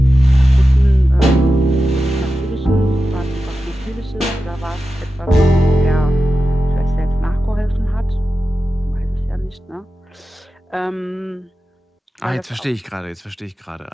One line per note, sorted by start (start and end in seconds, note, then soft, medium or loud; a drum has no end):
0.00 2.61 C2 medium
1.19 5.30 E3 soft
1.19 5.30 A#3 soft
1.19 2.64 C4 soft
1.19 5.31 C#4 soft
1.19 brush sweep soft
1.19 snare soft
1.19 hi-hat pedal soft
1.23 5.32 G4 medium
2.65 5.27 G1 medium
2.65 5.31 C4 soft
2.65 5.31 E4 soft
2.65 5.32 A4 soft
2.65 brush sweep soft
4.20 brush sweep soft
4.20 snare soft
4.20 hi-hat pedal soft
5.27 9.41 F2 soft
5.27 9.44 F3 soft
5.27 kick soft
5.31 9.42 F1 medium
5.31 9.48 A3 medium
5.31 ride soft
5.36 9.50 E4 soft
5.36 9.53 G4 medium